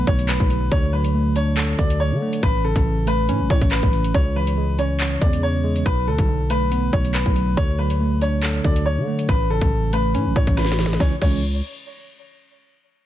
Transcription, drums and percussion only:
0.07 kick medium
0.19 closed hi-hat medium
0.29 clap loud
0.29 closed hi-hat medium
0.40 kick loud
0.50 closed hi-hat medium
0.72 kick loud
0.72 closed hi-hat medium
1.04 closed hi-hat medium
1.36 closed hi-hat medium
1.57 clap loud
1.57 closed hi-hat medium
1.79 kick medium
1.79 closed hi-hat medium
1.90 closed hi-hat medium
2.33 closed hi-hat medium
2.43 kick loud
2.43 closed hi-hat medium
2.76 kick loud
2.76 closed hi-hat medium
3.07 closed hi-hat medium
3.29 closed hi-hat medium
3.50 kick medium
3.61 kick medium
3.61 closed hi-hat medium
3.72 clap loud
3.72 closed hi-hat medium
3.83 kick loud
3.93 closed hi-hat medium
4.04 closed hi-hat medium
4.14 kick loud
4.14 closed hi-hat medium
4.47 closed hi-hat medium
4.79 closed hi-hat medium
5.00 clap loud
5.00 closed hi-hat medium
5.22 kick medium
5.22 closed hi-hat medium
5.33 closed hi-hat medium
5.76 closed hi-hat medium
5.86 kick loud
5.86 closed hi-hat medium
6.19 kick loud
6.19 closed hi-hat medium
6.50 closed hi-hat medium
6.72 closed hi-hat medium
6.93 kick medium
7.05 closed hi-hat medium
7.14 clap loud
7.14 closed hi-hat medium
7.26 kick loud
7.36 closed hi-hat medium
7.57 kick loud
7.57 closed hi-hat medium
7.90 closed hi-hat medium
8.22 closed hi-hat medium
8.43 clap loud
8.43 closed hi-hat medium
8.64 kick medium
8.64 closed hi-hat medium
8.76 closed hi-hat medium
9.19 closed hi-hat medium
9.29 kick loud
9.29 closed hi-hat medium
9.61 kick loud
9.61 closed hi-hat medium
9.93 closed hi-hat medium
10.15 closed hi-hat medium
10.36 kick medium
10.47 kick medium
10.47 closed hi-hat medium
10.57 snare medium
10.57 closed hi-hat medium
10.65 snare medium
10.72 snare medium
10.79 snare medium
10.79 closed hi-hat soft
10.86 snare loud
10.90 snare medium
10.90 closed hi-hat medium
11.00 kick loud
11.00 snare medium
11.22 kick loud
11.22 crash medium

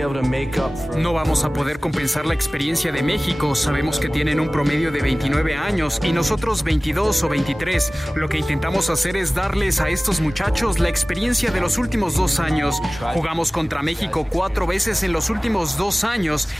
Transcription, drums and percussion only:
0.24 closed hi-hat soft
0.24 shaker soft
0.56 snare loud
0.56 closed hi-hat medium
0.92 shaker medium
1.25 kick medium
1.25 closed hi-hat medium
1.58 shaker soft
1.93 snare loud
1.93 closed hi-hat medium
2.26 kick medium
2.26 closed hi-hat soft
2.26 shaker soft
2.61 closed hi-hat medium
2.97 closed hi-hat medium
2.97 shaker medium
3.30 snare loud
3.30 closed hi-hat medium
3.65 shaker medium
3.98 closed hi-hat medium
4.31 shaker soft
4.66 snare loud
4.66 closed hi-hat medium
4.99 kick medium
4.99 closed hi-hat medium
4.99 shaker soft
5.33 kick medium
5.33 closed hi-hat medium
5.68 snare soft
5.68 shaker medium
6.02 snare loud
6.02 closed hi-hat medium
6.37 shaker medium
6.70 kick medium
6.70 closed hi-hat medium
7.03 shaker soft
7.38 snare loud
7.38 closed hi-hat medium
7.71 kick medium
7.71 closed hi-hat medium
7.71 shaker soft
8.06 closed hi-hat medium
8.42 closed hi-hat soft
8.42 shaker soft
8.74 snare loud
8.74 closed hi-hat medium
9.10 shaker medium
9.43 closed hi-hat medium
9.76 shaker soft
10.11 snare loud
10.11 closed hi-hat medium
10.44 kick medium
10.44 closed hi-hat soft
10.44 shaker soft
10.79 kick medium
10.79 closed hi-hat medium
11.15 closed hi-hat soft
11.15 shaker soft
11.47 snare loud
11.47 closed hi-hat medium
11.83 shaker medium
12.15 kick medium
12.15 closed hi-hat medium
12.48 shaker soft
12.84 snare loud
12.84 closed hi-hat medium

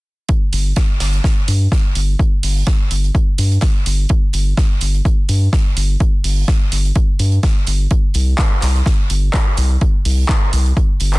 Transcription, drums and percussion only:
0.29 kick loud
0.29 closed hi-hat medium
0.53 closed hi-hat medium
0.53 open hi-hat loud
0.76 kick loud
0.76 snare loud
0.76 closed hi-hat medium
1.00 snare loud
1.00 closed hi-hat medium
1.00 open hi-hat loud
1.13 closed hi-hat soft
1.24 kick loud
1.24 snare medium
1.24 closed hi-hat medium
1.48 closed hi-hat medium
1.48 open hi-hat medium
1.72 kick loud
1.72 snare loud
1.72 closed hi-hat medium
1.95 closed hi-hat medium
1.95 open hi-hat loud
2.19 kick loud
2.19 closed hi-hat medium
2.43 open hi-hat loud
2.43 open hi-hat medium
2.67 kick loud
2.67 snare loud
2.67 closed hi-hat medium
2.91 closed hi-hat medium
2.91 open hi-hat loud
3.04 closed hi-hat soft
3.15 kick loud
3.15 closed hi-hat medium
3.38 closed hi-hat medium
3.38 open hi-hat loud
3.52 closed hi-hat soft
3.61 kick loud
3.61 snare loud
3.61 closed hi-hat medium
3.61 open hi-hat medium
3.86 closed hi-hat medium
3.86 open hi-hat loud
4.09 kick loud
4.09 closed hi-hat medium
4.33 closed hi-hat medium
4.33 open hi-hat loud
4.57 kick loud
4.57 snare loud
4.57 closed hi-hat medium
4.81 closed hi-hat medium
4.81 open hi-hat loud
4.94 closed hi-hat soft
5.05 kick loud
5.05 closed hi-hat medium
5.29 closed hi-hat medium
5.29 open hi-hat loud
5.53 kick loud
5.53 snare loud
5.53 closed hi-hat medium
5.77 closed hi-hat medium
5.77 open hi-hat loud
6.00 kick loud
6.00 closed hi-hat medium
6.24 open hi-hat loud
6.24 open hi-hat medium
6.48 kick loud
6.48 snare loud
6.48 closed hi-hat medium
6.72 snare soft
6.72 closed hi-hat medium
6.72 open hi-hat loud
6.85 closed hi-hat soft
6.95 kick loud
6.95 closed hi-hat medium
7.19 closed hi-hat medium
7.19 open hi-hat loud
7.32 closed hi-hat soft
7.43 kick loud
7.43 snare loud
7.43 closed hi-hat medium
7.43 open hi-hat medium
7.67 closed hi-hat medium
7.67 open hi-hat loud
7.91 kick loud
7.91 closed hi-hat medium
8.14 closed hi-hat medium
8.14 open hi-hat medium
8.38 kick loud
8.38 snare loud
8.38 clap loud
8.38 closed hi-hat medium
8.62 snare loud
8.62 clap soft
8.62 closed hi-hat medium
8.62 open hi-hat loud
8.76 closed hi-hat soft
8.86 kick loud
8.86 snare medium
8.86 closed hi-hat medium
9.10 closed hi-hat medium
9.10 open hi-hat loud
9.33 kick loud
9.33 snare loud
9.33 clap loud
9.33 closed hi-hat medium
9.57 closed hi-hat medium
9.57 open hi-hat loud
9.81 kick loud
9.81 closed hi-hat medium
10.05 open hi-hat medium
10.29 kick loud
10.29 snare loud
10.29 clap loud
10.29 closed hi-hat medium
10.53 closed hi-hat medium
10.53 open hi-hat loud
10.66 closed hi-hat soft
10.77 kick loud
10.77 closed hi-hat medium
11.00 closed hi-hat medium
11.00 open hi-hat loud
11.14 clap soft
11.14 closed hi-hat soft

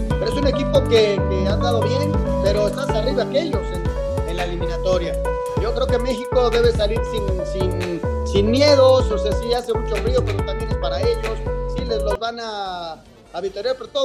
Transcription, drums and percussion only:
0.10 kick loud
0.10 closed hi-hat medium
0.32 closed hi-hat loud
0.43 kick loud
0.75 kick medium
0.75 closed hi-hat medium
0.86 closed hi-hat medium
0.96 clap loud
0.96 closed hi-hat medium
1.50 kick loud
1.71 closed hi-hat medium
1.82 closed hi-hat medium
2.03 closed hi-hat medium
2.14 kick loud
2.46 kick medium
2.46 closed hi-hat medium
2.57 closed hi-hat medium
2.68 closed hi-hat medium
2.73 closed hi-hat medium
2.78 closed hi-hat medium
2.84 closed hi-hat soft
2.89 cross-stick loud
3.53 kick loud
3.53 closed hi-hat medium
3.75 closed hi-hat medium
3.85 kick loud
4.17 kick medium
4.17 closed hi-hat medium
4.28 closed hi-hat medium
4.39 clap loud
4.39 closed hi-hat medium
4.93 kick loud
5.14 closed hi-hat medium
5.25 closed hi-hat medium
5.46 closed hi-hat medium
5.57 kick loud
5.89 kick medium
5.89 closed hi-hat medium
6.00 closed hi-hat medium
6.10 closed hi-hat medium
6.18 closed hi-hat medium
6.25 closed hi-hat medium
6.53 clap loud
6.53 closed hi-hat medium
6.64 kick loud
6.64 closed hi-hat medium
6.75 kick medium
6.75 open hi-hat medium
6.96 kick loud
6.96 closed hi-hat medium
7.17 closed hi-hat medium
7.28 kick loud
7.60 kick medium
7.60 closed hi-hat medium
7.71 closed hi-hat medium
7.82 clap loud
7.82 closed hi-hat medium
8.35 kick loud
8.57 closed hi-hat medium
8.68 closed hi-hat medium
8.89 closed hi-hat medium
9.00 kick medium
9.32 kick medium
9.32 closed hi-hat medium
9.43 closed hi-hat medium
9.53 closed hi-hat medium
9.59 closed hi-hat medium
9.64 closed hi-hat medium
9.69 closed hi-hat soft
9.96 clap loud
9.96 closed hi-hat medium
10.07 kick loud
10.07 closed hi-hat soft
10.17 kick medium
10.17 closed hi-hat medium
10.28 clap medium
10.39 kick loud
10.39 closed hi-hat medium
10.60 closed hi-hat loud
10.71 kick loud
11.03 kick medium
11.03 closed hi-hat medium
11.14 closed hi-hat medium
11.25 clap loud
11.25 closed hi-hat medium
11.78 kick loud
12.00 closed hi-hat medium
12.10 closed hi-hat medium

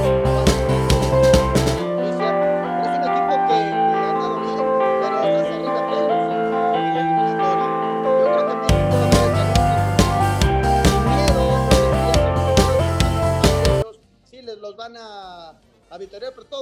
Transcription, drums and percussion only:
0.04 hi-hat pedal medium
0.04 open hi-hat medium
0.25 hi-hat pedal medium
0.25 open hi-hat medium
0.47 kick loud
0.47 snare loud
0.47 hi-hat pedal medium
0.47 open hi-hat medium
0.68 hi-hat pedal medium
0.68 open hi-hat medium
0.90 kick loud
0.90 snare medium
1.01 snare medium
1.23 snare medium
1.33 kick loud
1.33 snare medium
1.55 snare loud
1.66 snare medium
8.69 kick loud
8.69 open hi-hat medium
8.91 hi-hat pedal medium
8.91 open hi-hat medium
9.12 kick loud
9.12 snare loud
9.12 hi-hat pedal medium
9.12 open hi-hat medium
9.34 hi-hat pedal medium
9.34 open hi-hat medium
9.55 kick loud
9.55 hi-hat pedal medium
9.55 open hi-hat medium
9.77 hi-hat pedal medium
9.77 open hi-hat medium
9.99 kick loud
9.99 snare loud
9.99 hi-hat pedal medium
9.99 open hi-hat medium
10.20 hi-hat pedal medium
10.20 open hi-hat medium
10.41 kick loud
10.41 hi-hat pedal medium
10.41 open hi-hat medium
10.63 hi-hat pedal medium
10.63 open hi-hat medium
10.85 kick loud
10.85 snare loud
10.85 hi-hat pedal medium
10.85 open hi-hat medium
11.07 hi-hat pedal medium
11.07 open hi-hat medium
11.28 kick loud
11.28 hi-hat pedal medium
11.28 open hi-hat medium
11.50 hi-hat pedal medium
11.50 open hi-hat medium
11.71 kick loud
11.71 snare loud
11.71 hi-hat pedal medium
11.71 open hi-hat medium
11.93 hi-hat pedal medium
11.93 open hi-hat medium
12.14 kick loud
12.14 hi-hat pedal medium
12.14 open hi-hat medium
12.36 hi-hat pedal medium
12.36 open hi-hat medium
12.57 kick loud
12.57 snare loud
12.57 hi-hat pedal medium
12.57 open hi-hat medium
12.79 hi-hat pedal medium
12.79 open hi-hat medium
13.00 kick loud
13.00 hi-hat pedal medium
13.00 open hi-hat medium
13.22 hi-hat pedal medium
13.22 open hi-hat medium
13.44 kick loud
13.44 snare loud
13.44 hi-hat pedal medium
13.44 open hi-hat medium
13.65 kick loud
13.65 hi-hat pedal medium
13.65 open hi-hat medium

